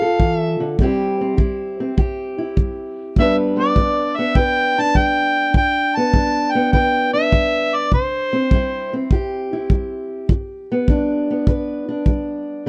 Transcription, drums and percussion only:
0.20 kick medium
0.79 kick medium
1.38 kick medium
1.98 kick medium
2.57 kick medium
3.16 kick medium
3.76 kick medium
4.35 kick medium
4.95 kick medium
5.54 kick medium
6.14 kick medium
6.73 kick medium
7.32 kick medium
7.92 kick medium
8.51 kick medium
9.11 kick medium
9.70 kick medium
10.29 kick medium
10.88 kick medium
11.47 kick medium
12.06 kick medium

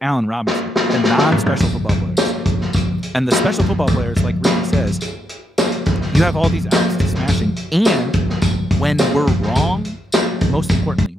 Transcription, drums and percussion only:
0.47 snare medium
0.76 snare medium
0.89 snare medium
1.04 snare medium
1.18 snare medium
1.32 mid tom medium
1.46 mid tom medium
1.60 kick medium
1.60 closed hi-hat medium
1.60 tambourine medium
1.89 kick medium
1.89 closed hi-hat medium
2.17 snare loud
2.17 closed hi-hat medium
2.17 tambourine medium
2.46 kick medium
2.46 closed hi-hat medium
2.61 snare soft
2.73 kick medium
2.73 closed hi-hat medium
2.73 tambourine medium
3.03 closed hi-hat medium
3.31 snare medium
3.31 closed hi-hat medium
3.31 tambourine medium
3.59 kick medium
3.59 snare soft
3.59 closed hi-hat medium
3.87 kick loud
3.87 closed hi-hat medium
3.87 tambourine medium
4.17 kick medium
4.17 closed hi-hat medium
4.44 snare loud
4.44 closed hi-hat medium
4.44 tambourine medium
4.73 kick medium
4.73 closed hi-hat medium
4.87 closed hi-hat soft
5.01 closed hi-hat medium
5.01 tambourine medium
5.29 closed hi-hat medium
5.58 snare loud
5.58 closed hi-hat medium
5.58 tambourine medium
5.72 closed hi-hat medium
5.86 kick medium
5.86 snare soft
5.86 closed hi-hat medium
6.01 snare soft
6.15 kick loud
6.15 closed hi-hat medium
6.15 tambourine medium
6.44 kick medium
6.44 closed hi-hat medium
6.71 snare loud
6.71 closed hi-hat medium
6.71 tambourine medium
7.00 kick medium
7.00 closed hi-hat medium
7.14 snare soft
7.28 kick medium
7.28 closed hi-hat medium
7.28 tambourine medium
7.56 closed hi-hat medium
7.85 snare medium
7.85 closed hi-hat medium
7.85 tambourine medium
8.13 kick medium
8.13 closed hi-hat medium
8.29 snare soft
8.42 kick loud
8.42 closed hi-hat medium
8.42 tambourine medium
8.71 kick medium
8.71 closed hi-hat medium
8.98 snare loud
8.98 closed hi-hat medium
8.98 tambourine medium
9.28 kick medium
9.28 closed hi-hat medium
9.42 snare soft
9.56 kick medium
9.56 closed hi-hat medium
9.56 tambourine medium
9.85 closed hi-hat medium
10.12 snare medium
10.12 closed hi-hat medium
10.12 tambourine medium
10.41 kick medium
10.41 closed hi-hat medium
10.69 kick medium
10.69 closed hi-hat medium
10.69 tambourine medium
10.98 kick medium
10.98 closed hi-hat medium

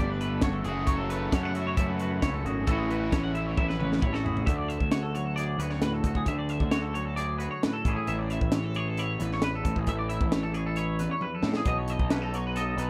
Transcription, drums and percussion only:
0.21 closed hi-hat medium
0.41 kick loud
0.41 snare loud
0.41 closed hi-hat medium
0.64 closed hi-hat medium
0.87 kick loud
0.87 closed hi-hat medium
1.10 closed hi-hat medium
1.32 kick loud
1.32 snare loud
1.32 closed hi-hat medium
1.55 closed hi-hat medium
1.77 kick loud
1.77 closed hi-hat medium
2.00 closed hi-hat medium
2.22 kick loud
2.22 snare loud
2.22 closed hi-hat medium
2.46 closed hi-hat medium
2.67 kick loud
2.67 closed hi-hat medium
2.91 closed hi-hat medium
3.12 kick loud
3.12 snare loud
3.12 closed hi-hat medium
3.35 closed hi-hat medium
3.57 kick loud
3.57 high tom medium
3.70 snare medium
3.80 mid tom medium
3.92 snare medium
4.02 kick loud
4.02 mid tom medium
4.14 snare medium
4.26 floor tom medium
4.37 floor tom medium
4.47 kick loud
4.47 closed hi-hat medium
4.70 closed hi-hat medium
4.80 kick medium
4.91 snare loud
4.91 closed hi-hat medium
5.15 closed hi-hat medium
5.37 closed hi-hat medium
5.60 closed hi-hat medium
5.70 snare soft
5.82 snare medium
5.82 closed hi-hat medium
6.04 kick medium
6.04 closed hi-hat medium
6.15 kick medium
6.26 kick medium
6.26 closed hi-hat medium
6.49 closed hi-hat medium
6.60 kick medium
6.71 snare loud
6.71 closed hi-hat medium
6.95 closed hi-hat medium
7.17 closed hi-hat medium
7.40 closed hi-hat medium
7.63 snare loud
7.63 closed hi-hat medium
7.85 kick loud
7.85 closed hi-hat medium
8.07 closed hi-hat medium
8.30 closed hi-hat medium
8.41 kick medium
8.52 snare loud
8.52 closed hi-hat medium
8.75 closed hi-hat medium
8.97 closed hi-hat medium
9.20 closed hi-hat medium
9.32 snare soft
9.42 snare loud
9.42 closed hi-hat medium
9.65 kick medium
9.65 closed hi-hat medium
9.76 kick medium
9.87 kick medium
9.87 closed hi-hat medium
10.10 closed hi-hat medium
10.21 kick medium
10.32 snare loud
10.32 closed hi-hat medium
10.54 closed hi-hat medium
10.76 closed hi-hat medium
10.99 closed hi-hat medium
11.21 high tom soft
11.43 snare medium
11.54 snare medium
11.65 kick loud
11.65 closed hi-hat medium
11.88 closed hi-hat medium
11.99 kick medium
12.10 snare loud
12.10 closed hi-hat medium
12.34 closed hi-hat medium
12.56 closed hi-hat medium
12.78 closed hi-hat medium

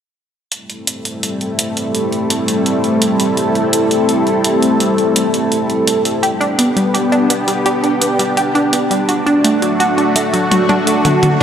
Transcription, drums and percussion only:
0.52 closed hi-hat medium
0.70 closed hi-hat soft
0.87 closed hi-hat medium
1.05 closed hi-hat medium
1.23 closed hi-hat medium
1.41 closed hi-hat soft
1.59 closed hi-hat medium
1.77 closed hi-hat medium
1.95 closed hi-hat medium
2.12 closed hi-hat soft
2.30 closed hi-hat medium
2.48 closed hi-hat medium
2.66 closed hi-hat medium
2.84 closed hi-hat soft
3.02 closed hi-hat medium
3.20 closed hi-hat medium
3.37 closed hi-hat medium
3.55 closed hi-hat soft
3.73 closed hi-hat medium
3.91 closed hi-hat medium
4.09 closed hi-hat medium
4.27 closed hi-hat soft
4.44 closed hi-hat medium
4.62 closed hi-hat soft
4.80 closed hi-hat medium
4.98 closed hi-hat soft
5.16 closed hi-hat medium
5.34 closed hi-hat medium
5.52 closed hi-hat medium
5.70 closed hi-hat soft
5.87 closed hi-hat medium
6.05 closed hi-hat medium
6.23 closed hi-hat medium
6.41 closed hi-hat soft
6.59 closed hi-hat medium
6.77 closed hi-hat medium
6.95 closed hi-hat medium
7.12 closed hi-hat soft
7.30 closed hi-hat medium
7.48 closed hi-hat medium
7.66 closed hi-hat medium
7.84 closed hi-hat soft
8.02 closed hi-hat medium
8.19 closed hi-hat medium
8.37 closed hi-hat medium
8.55 closed hi-hat soft
8.73 closed hi-hat medium
8.91 closed hi-hat medium
9.09 closed hi-hat medium
9.27 closed hi-hat soft
9.45 closed hi-hat medium
9.62 closed hi-hat soft
9.80 closed hi-hat medium
9.98 closed hi-hat soft
10.16 closed hi-hat medium
10.34 closed hi-hat medium
10.52 closed hi-hat soft
10.52 high tom medium
10.69 closed hi-hat soft
10.69 high tom medium
10.87 closed hi-hat medium
11.05 closed hi-hat soft
11.05 mid tom medium
11.23 closed hi-hat soft
11.23 mid tom medium

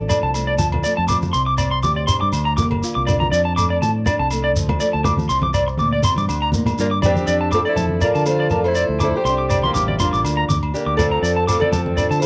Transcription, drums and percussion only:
0.09 low conga medium
0.09 low agogo medium
0.09 shekere medium
0.34 low agogo medium
0.34 shekere medium
0.58 high conga medium
0.58 shekere medium
0.72 low conga medium
0.72 low agogo medium
0.84 shekere medium
1.08 low conga medium
1.08 low agogo medium
1.08 shekere medium
1.22 high conga medium
1.22 shekere soft
1.34 shekere medium
1.58 low agogo medium
1.58 shekere medium
1.83 high conga medium
1.83 shekere medium
2.08 low conga medium
2.08 low agogo medium
2.08 shekere loud
2.33 low agogo medium
2.33 shekere medium
2.57 high conga medium
2.57 shekere medium
2.71 low conga medium
2.71 low agogo medium
2.83 shekere medium
3.07 low conga medium
3.07 low agogo medium
3.07 shekere medium
3.21 high conga medium
3.33 shekere medium
3.57 low agogo medium
3.57 shekere medium
3.82 high conga medium
3.82 shekere medium
4.06 low conga medium
4.06 low agogo medium
4.06 shekere medium
4.31 low agogo medium
4.31 shekere medium
4.56 shekere loud
4.69 low conga medium
4.69 low agogo medium
4.80 shekere medium
5.04 low conga medium
5.04 low agogo medium
5.04 shekere medium
5.17 high conga medium
5.17 shekere soft
5.30 shekere medium
5.42 high conga medium
5.54 low agogo medium
5.54 shekere medium
5.68 shekere soft
5.77 high conga medium
5.77 shekere medium
6.02 low conga medium
6.02 low agogo medium
6.02 shekere medium
6.16 high conga medium
6.16 shekere soft
6.29 low agogo medium
6.29 shekere medium
6.52 high conga medium
6.52 shekere loud
6.66 low conga medium
6.66 low agogo medium
6.66 shekere soft
6.78 shekere medium
7.02 low conga medium
7.02 low agogo medium
7.02 shekere medium
7.15 high conga medium
7.15 shekere soft
7.27 shekere medium
7.51 low agogo medium
7.51 shekere medium
7.76 low conga medium
7.76 shekere medium
7.89 high conga medium
8.01 low conga medium
8.01 low agogo medium
8.01 shekere medium
8.15 shekere soft
8.26 low agogo medium
8.26 shekere medium
8.50 high conga medium
8.50 shekere medium
8.64 low agogo medium
8.75 shekere medium
9.00 low conga medium
9.00 low agogo medium
9.00 shekere medium
9.26 shekere medium
9.50 low conga medium
9.50 low agogo medium
9.50 shekere loud
9.64 high conga medium
9.75 low conga medium
9.75 shekere medium
9.88 high conga medium
9.99 low conga medium
9.99 low agogo medium
9.99 shekere medium
10.14 shekere soft
10.24 low agogo medium
10.24 shekere medium
10.50 high conga medium
10.50 shekere loud
10.63 low agogo medium
10.75 shekere medium
10.99 low conga medium
10.99 low agogo medium
10.99 shekere medium
11.24 shekere medium
11.48 low agogo medium
11.48 shekere medium
11.62 high conga medium
11.73 low conga medium
11.73 shekere medium
11.86 high conga medium
11.97 low conga medium
11.97 low agogo medium
11.97 shekere medium
12.11 shekere soft
12.22 low agogo medium

